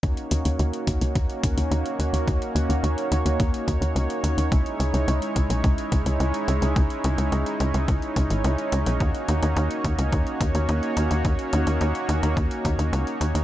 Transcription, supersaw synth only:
0.03 A#3 C#4 D#4 F#4 C#5
4.52 G#3 C#4 E4
9.00 A#3 F#4 C#5

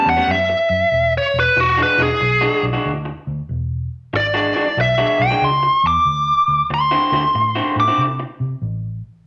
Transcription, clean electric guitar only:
0.17 A2 G3 B3 C#4
0.49 muted clean electric guitar stroke
1.56 muted clean electric guitar stroke
1.77 E3 G#3 D4 F#4
1.98 E3 G#3 D4 F#4
2.10 muted clean electric guitar stroke
2.20 muted clean electric guitar stroke
2.41 E3 G#3 D4 F#4
2.73 E3 G#3 D4 F#4
3.05 muted clean electric guitar stroke
4.13 muted clean electric guitar stroke
4.34 E3 G#3 D4 F#4
4.55 E3 G#3 D4 F#4
4.66 muted clean electric guitar stroke
4.78 muted clean electric guitar stroke
4.98 E3 G#3 D4 F#4
5.30 E3 G#3 D4 F#4
5.63 muted clean electric guitar stroke
6.70 muted clean electric guitar stroke
6.91 D3 C4 E4 F#4
7.12 D3 C4 E4 F#4
7.24 muted clean electric guitar stroke
7.35 muted clean electric guitar stroke
7.55 D3 C4 E4 F#4
7.88 D3 C4 E4 F#4
8.20 muted clean electric guitar stroke

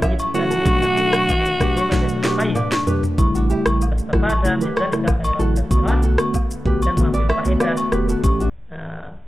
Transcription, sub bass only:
3.18 A1
3.66 A1
4.13 A1
5.08 A1
5.39 A1
5.71 B1
6.65 B1
6.97 A1
7.45 B1
7.92 E1
8.24 A1

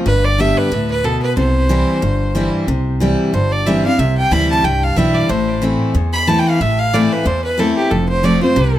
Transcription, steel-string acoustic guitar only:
0.06 G2
0.38 D3 G3 B3 G4
0.72 A2
1.04 B2
1.37 C3
1.69 E3 G3 C4 E4
2.02 G2
2.35 E3 G3 C4 E4
2.68 C3
3.00 E3 G3 C4 E4
3.34 G2
3.67 E3 G3 C4 E4
3.85 C4 E4
3.99 C3
4.31 E3 G3 C4 E4
4.65 G2
4.96 E3 G3 C4 E4
5.29 A2
5.62 E3 A3 C4 E4
5.95 E2
6.27 E3 A3 C4 E4
6.61 A2
6.93 E3 A3 C4 E4
7.26 E2
7.58 E3 A3 C4 E4
7.91 F2
8.23 F3 A3 C4 F4
8.41 C4 F4
8.56 C3

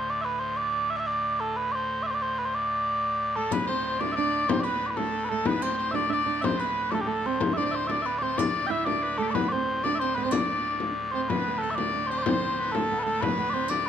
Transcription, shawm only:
3.35 A4
3.53 B4
3.67 C5
3.99 D5
4.16 D5
4.50 C5
4.63 B4
4.96 A4
5.31 A4
5.46 B4
5.62 C5
5.78 C5
5.94 D5
6.12 D5
6.44 C5
6.58 B4
6.91 A4
7.06 A4
7.57 C5 D5
7.66 D5
7.72 C5
7.88 D5
8.17 D5
8.22 C5
8.37 D5
8.68 E5
8.87 D5
9.03 B4
9.18 A4
9.22 G4
9.28 A4
9.34 B4
9.84 D5
10.00 C5
10.16 B4
10.24 C5
10.31 D5
11.14 C5
11.30 B4
11.62 A4
11.78 D5
12.10 C5
12.27 C5
12.59 B4
12.75 A4
13.06 A4
13.24 B4
13.70 D5

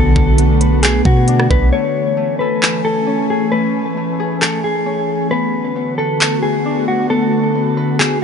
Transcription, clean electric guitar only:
Already playing: A4
0.83 G#4
1.06 F#4
1.50 B4
1.73 C#5
2.39 B4
2.85 A4
3.30 G#4
3.52 B4
4.42 A4
4.64 G#4
5.31 B4
5.98 A4
6.43 G#4
6.88 F#4
7.10 A4
7.99 G#4

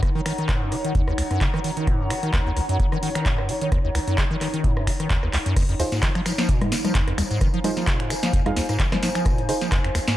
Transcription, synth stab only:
5.80 D#4 F4 G#4 C5
7.64 D#4 F4 G#4 C5
8.46 D#4 F4 G#4 F5
9.49 D#4 F4 G#4 C5

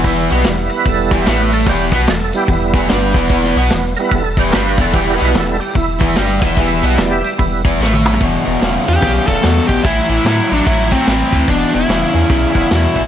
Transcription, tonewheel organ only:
Already playing: E4
0.30 G3 B3 E4
0.70 A#4
0.74 B4
0.88 A4
1.15 G4
1.26 G3 B3 E4 A#4
1.30 B4
1.54 A4
1.69 G4
1.92 A#4 B4
2.10 A4
2.34 G3 B3 E4 G4
2.52 G3 E4
3.97 G3 B3 E4 A#4
4.01 B4
4.15 A4
4.39 G4
4.50 A#4
4.55 B4
4.81 A4
4.93 G3 B3 E4 G4
5.14 A#4
5.19 B4
5.35 A4
5.60 G4
5.77 E4
6.42 D#5
6.47 E5
6.59 G3 B3 E4
6.88 E5
7.01 D5
7.11 G4 E5
7.38 G3 B3 E4

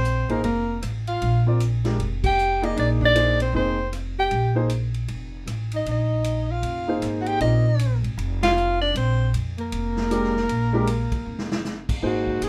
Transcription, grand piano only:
0.29 A#3 D#4 G#4 C5
1.46 C4 F4 A#4 D5
1.84 G#3 D4 G4 A#4
2.62 A#3 D#4 G#4 D5
3.15 A#3 D#4 G#4 C5
3.54 A#3 D#4 G#4 C5
4.55 A#3 D#4 G#4 C5
6.87 A#3 D#4 G#4 C5
7.40 C4 F4 A#4 D5
10.10 G#3 D4 G4 A#4
10.73 G#3 D4 G4 A#4
12.02 A#3 D#4 G#4 C5

